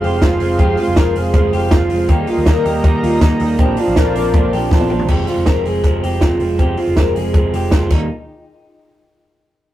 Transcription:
Already playing: analog synth pad G#4 C5 F5 C6
0.02 picked electric bass F1, clean electric guitar G#3 C4 F4 G4, open hi-hat
0.20 picked electric bass F1, clean electric guitar F3 G#3 C4 F4, kick, snare, closed hi-hat
0.39 picked electric bass F1, clean electric guitar G#3 C4 F4, open hi-hat
0.58 picked electric bass F1, clean electric guitar F3 G#3 C4 F4 G4, kick, closed hi-hat
0.76 clean electric guitar G#3 C4 F4, open hi-hat
0.88 picked electric bass F1
0.95 picked electric bass F1, clean electric guitar F3 G#3 C4 F4 A#4, kick, snare, closed hi-hat
1.14 picked electric bass F1, clean electric guitar G#3 C4 F4 G#4, open hi-hat
1.33 picked electric bass F1, clean electric guitar F3 G#3 C4 F4, kick, closed hi-hat
1.52 picked electric bass F1, clean electric guitar G#3 C4 F4 G4, open hi-hat
1.71 picked electric bass F1, clean electric guitar F3 G#3 C4 F4, kick, snare, closed hi-hat
1.89 picked electric bass F1, clean electric guitar G#3 C4 F4, open hi-hat
2.08 picked electric bass D#2, clean electric guitar D#3 G3 A#3 D#4 G4, analog synth pad G4 A#4 D#5 A#5, kick, closed hi-hat
2.27 clean electric guitar G3 A#3 D#4 F4, open hi-hat
2.38 picked electric bass D#2
2.45 picked electric bass D#2, clean electric guitar D#3 G3 A#3 D#4 A#4, kick, snare, closed hi-hat
2.64 picked electric bass D#2, clean electric guitar G3 A#3 D#4 G4, open hi-hat
2.83 picked electric bass D#2, clean electric guitar D#3 G3 A#3 D#4, kick, closed hi-hat
3.02 picked electric bass D#2, clean electric guitar G3 A#3 D#4 F4, open hi-hat
3.21 picked electric bass D#2, clean electric guitar D#3 G3 A#3 D#4, kick, snare, closed hi-hat
3.40 picked electric bass D#2, clean electric guitar G3 A#3 D#4, open hi-hat
3.58 picked electric bass A#1, clean electric guitar A#2 D3 F3 C4 D4 G4, analog synth pad F4 C5 D5, kick, closed hi-hat
3.77 clean electric guitar F3 C4 D4 F4, open hi-hat
3.88 picked electric bass A#1
3.95 clean electric guitar D3 F3 C4 D4 A#4, kick, snare, closed hi-hat
4.14 picked electric bass A#1, clean electric guitar F3 C4 D4 A#4, open hi-hat
4.33 picked electric bass A#1, clean electric guitar A#2 D3 F3 C4 D4, kick, closed hi-hat
4.52 picked electric bass A#1, clean electric guitar F3 C4 D4 G4, open hi-hat
4.71 picked electric bass A#1, clean electric guitar D3 F3 C4 D4 F4, kick, snare
4.81 high tom
4.89 picked electric bass A#1, clean electric guitar F3 C4 D4, mid tom
4.99 floor tom
5.07 picked electric bass F1, clean electric guitar F2 C3 F3 G#3 C4 G4, kick, crash
5.26 clean electric guitar F3 G#3 C4 F4, open hi-hat
5.37 picked electric bass F1
5.45 picked electric bass F1, clean electric guitar F2 C3 F3 G#3 C4 A#4, kick, snare, closed hi-hat
5.64 picked electric bass F1, clean electric guitar F3 G#3 C4 G#4, open hi-hat
5.83 picked electric bass F1, clean electric guitar C3 F3 G#3 C4, kick, closed hi-hat
6.02 picked electric bass F1, clean electric guitar F3 G#3 C4 G4, open hi-hat
6.20 picked electric bass F1, clean electric guitar F2 C3 F3 G#3 C4 F4, kick, snare, closed hi-hat
6.39 picked electric bass F1, clean electric guitar F3 G#3 C4, open hi-hat
6.58 picked electric bass F1, clean electric guitar F2 C3 F3 G#3 C4 G4, kick, closed hi-hat
6.77 clean electric guitar F3 G#3 C4 F4, open hi-hat
6.87 picked electric bass F1
6.96 picked electric bass F1, clean electric guitar F2 C3 F3 G#3 C4 A#4, kick, snare, closed hi-hat
7.15 picked electric bass F1, clean electric guitar F3 G#3 C4 G#4, open hi-hat
7.33 picked electric bass F1, clean electric guitar C3 F3 G#3 C4, kick, closed hi-hat
7.52 picked electric bass F1, clean electric guitar F3 G#3 C4 G4, open hi-hat
7.71 picked electric bass F1, clean electric guitar F2 C3 F3 G#3 C4 F4, kick, snare, closed hi-hat
7.90 picked electric bass D#2, clean electric guitar D#3 G3 A#3 D#4, kick, crash

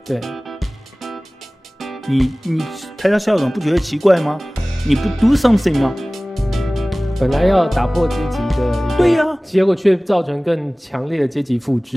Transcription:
0.06 closed hi-hat
0.22 clean electric guitar B3 E4 G4, closed hi-hat
0.45 clean electric guitar B3 E4 G4
0.62 kick, cross-stick, closed hi-hat
0.86 closed hi-hat
1.01 clean electric guitar B3 E4 G4, closed hi-hat
1.25 closed hi-hat
1.41 closed hi-hat
1.65 closed hi-hat
1.80 clean electric guitar B3 D4 G4, closed hi-hat
2.03 clean electric guitar B3 D4 G4, closed hi-hat
2.20 kick, cross-stick, closed hi-hat
2.43 closed hi-hat
2.59 clean electric guitar B3 D4 G4, closed hi-hat
2.82 clean electric guitar B3 D4 G4, closed hi-hat
2.99 closed hi-hat
3.21 closed hi-hat
3.37 clean electric guitar B3 D4 G4, closed hi-hat
3.61 clean electric guitar B3 D4 G4, closed hi-hat
3.77 kick, cross-stick, closed hi-hat
4.00 closed hi-hat
4.16 clean electric guitar B3 D4 G4, closed hi-hat
4.39 clean electric guitar B3 D4 G4, closed hi-hat
4.56 fingered electric bass E1, crash
4.79 closed hi-hat
4.95 clean electric guitar B3 E4 G4, closed hi-hat
5.18 clean electric guitar B3 E4 G4, closed hi-hat
5.35 fingered electric bass A1, kick, cross-stick, closed hi-hat
5.58 closed hi-hat
5.74 tenor saxophone G3, clean electric guitar B3 E4 G4, closed hi-hat
5.97 clean electric guitar B3 E4 G4, closed hi-hat
6.14 closed hi-hat
6.37 fingered electric bass G1, closed hi-hat
6.52 fingered electric bass A1, clean electric guitar B3 E4 G4, closed hi-hat
6.76 clean electric guitar B3 E4 G4, closed hi-hat
6.92 fingered electric bass A1, kick, cross-stick, closed hi-hat
7.16 closed hi-hat
7.28 tenor saxophone B3, clean electric guitar B3
7.32 fingered electric bass F#1, tenor saxophone A3, clean electric guitar E4 G4, closed hi-hat
7.54 clean electric guitar B3 E4 G4
7.72 fingered electric bass G1, tenor saxophone B3, closed hi-hat
7.95 closed hi-hat
8.10 clean electric guitar B3 D4 G4, closed hi-hat
8.33 clean electric guitar B3 D4 G4, tenor saxophone D4
8.50 fingered electric bass B1, kick, cross-stick, closed hi-hat
8.73 closed hi-hat
8.88 clean electric guitar B3 D4 G4, closed hi-hat
9.12 clean electric guitar B3 D4 G4

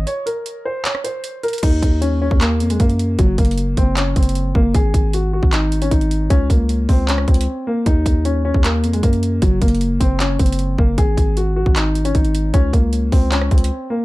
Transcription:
0.07 grand piano C#5, closed hi-hat
0.26 grand piano A#4, closed hi-hat
0.46 closed hi-hat
0.65 grand piano C5
0.85 grand piano C#5, clap, closed hi-hat
0.95 cross-stick
1.04 grand piano C5, closed hi-hat
1.24 closed hi-hat
1.43 grand piano A#4, closed hi-hat
1.48 closed hi-hat
1.53 closed hi-hat
1.58 closed hi-hat
1.63 808-style bass D#2, grand piano D#4, kick, closed hi-hat, crash
1.82 808-style bass D#2, kick, closed hi-hat
2.01 grand piano C#4, closed hi-hat
2.22 grand piano C#4
2.31 808-style bass D#2, kick
2.41 grand piano A#3, clap, closed hi-hat
2.60 808-style bass F2, closed hi-hat
2.70 grand piano G#3, closed hi-hat
2.80 808-style bass F#2, grand piano A#3, kick, closed hi-hat
2.90 closed hi-hat
2.99 closed hi-hat
3.19 808-style bass F#1, grand piano F#3, kick, closed hi-hat
3.38 808-style bass F#1, grand piano A#3, kick, closed hi-hat
3.45 closed hi-hat
3.51 closed hi-hat
3.58 closed hi-hat
3.77 808-style bass F#1, grand piano C4, kick, closed hi-hat
3.97 grand piano C#4, clap, closed hi-hat
4.16 808-style bass F#1, grand piano C4, kick, closed hi-hat
4.23 closed hi-hat
4.29 closed hi-hat
4.35 closed hi-hat
4.55 808-style bass F#1, grand piano A#3, kick
4.74 808-style bass G#1, grand piano G#4, kick, closed hi-hat
4.94 808-style bass G#1, kick, closed hi-hat
5.13 grand piano F#4, closed hi-hat
5.33 grand piano F#4
5.43 808-style bass G#1, kick
5.53 grand piano D#4, clap, closed hi-hat
5.72 closed hi-hat
5.82 grand piano C#4, closed hi-hat
5.91 808-style bass G#1, grand piano D#4, kick, closed hi-hat
6.01 closed hi-hat
6.11 closed hi-hat
6.30 808-style bass C#2, grand piano C#4, kick, closed hi-hat
6.50 808-style bass C#2, grand piano A#3, kick, closed hi-hat
6.69 closed hi-hat
6.89 808-style bass C#2, grand piano C4, kick, open hi-hat
7.08 grand piano C#4, clap, closed hi-hat
7.18 cross-stick
7.28 808-style bass C#2, grand piano C4, kick, closed hi-hat
7.34 closed hi-hat
7.41 closed hi-hat
7.67 grand piano A#3
7.86 808-style bass D#2, grand piano D#4, kick, closed hi-hat
8.06 808-style bass D#2, kick, closed hi-hat
8.25 grand piano C#4, closed hi-hat
8.45 grand piano C#4
8.54 808-style bass D#2, kick
8.64 grand piano A#3, clap, closed hi-hat
8.84 808-style bass F2, closed hi-hat
8.93 grand piano G#3, closed hi-hat
9.03 808-style bass F#2, grand piano A#3, kick, closed hi-hat
9.13 closed hi-hat
9.23 closed hi-hat
9.42 808-style bass F#1, grand piano F#3, kick, closed hi-hat
9.62 808-style bass F#1, grand piano A#3, kick, closed hi-hat
9.68 closed hi-hat
9.75 closed hi-hat
9.81 closed hi-hat
10.00 808-style bass F#1, grand piano C4, kick, closed hi-hat
10.20 grand piano C#4, clap, closed hi-hat
10.39 808-style bass F#1, grand piano C4, kick, closed hi-hat
10.46 closed hi-hat
10.52 closed hi-hat
10.59 closed hi-hat
10.78 808-style bass F#1, grand piano A#3, kick
10.98 808-style bass G#1, grand piano G#4, kick, closed hi-hat
11.17 808-style bass G#1, kick, closed hi-hat
11.37 grand piano F#4, closed hi-hat
11.56 grand piano F#4
11.66 808-style bass G#1, kick
11.76 grand piano D#4, clap, closed hi-hat
11.95 closed hi-hat
12.05 grand piano C#4, closed hi-hat
12.15 808-style bass G#1, grand piano D#4, kick, closed hi-hat
12.25 closed hi-hat
12.35 closed hi-hat
12.54 808-style bass C#2, grand piano C#4, kick, closed hi-hat
12.73 808-style bass C#2, grand piano A#3, kick, closed hi-hat
12.93 closed hi-hat
13.12 808-style bass C#2, grand piano C4, kick, open hi-hat
13.32 grand piano C#4, clap, closed hi-hat
13.41 cross-stick
13.51 808-style bass C#2, grand piano C4, kick, closed hi-hat
13.58 closed hi-hat
13.64 closed hi-hat
13.90 grand piano A#3

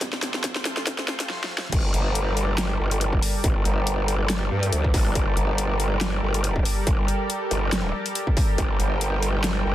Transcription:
Already playing: analog synth pad C3
0.01 analog synth pad F2 A3 F4 C5, kick, snare, closed hi-hat
0.13 snare
0.23 snare, closed hi-hat
0.34 snare
0.44 kick, snare, closed hi-hat
0.56 snare
0.65 snare, closed hi-hat
0.77 snare
0.87 kick, snare, closed hi-hat
0.99 snare
1.08 snare
1.20 snare, closed hi-hat
1.30 snare
1.44 snare
1.58 snare
1.73 wobble bass G1, analog synth pad G3 G4 A4 A#4 D5, kick, closed hi-hat, crash
1.94 wobble bass G1, closed hi-hat
2.15 closed hi-hat
2.37 closed hi-hat
2.58 snare, closed hi-hat
2.80 wobble bass G1
2.91 closed hi-hat
3.01 closed hi-hat
3.13 kick
3.23 open hi-hat
3.44 wobble bass G1, kick, closed hi-hat
3.65 wobble bass G1, closed hi-hat
3.87 closed hi-hat
4.08 closed hi-hat
4.30 snare, closed hi-hat
4.51 wobble bass G2
4.63 closed hi-hat
4.73 wobble bass D2, closed hi-hat
4.84 kick
4.94 wobble bass A1, kick, open hi-hat
5.15 wobble bass G1, kick, closed hi-hat
5.37 wobble bass G1, closed hi-hat
5.58 closed hi-hat
5.80 closed hi-hat
6.01 snare, closed hi-hat
6.23 wobble bass G1
6.34 closed hi-hat
6.44 closed hi-hat
6.56 kick
6.65 open hi-hat
6.87 wobble bass G1, kick, closed hi-hat
7.08 closed hi-hat
7.30 closed hi-hat
7.51 wobble bass G1, closed hi-hat
7.73 snare, closed hi-hat
8.06 closed hi-hat
8.15 closed hi-hat
8.27 kick
8.37 kick, open hi-hat
8.58 wobble bass G1, analog synth pad G5, kick, closed hi-hat
8.80 wobble bass G1, closed hi-hat
9.01 closed hi-hat
9.22 closed hi-hat
9.44 snare, closed hi-hat
9.65 wobble bass G1

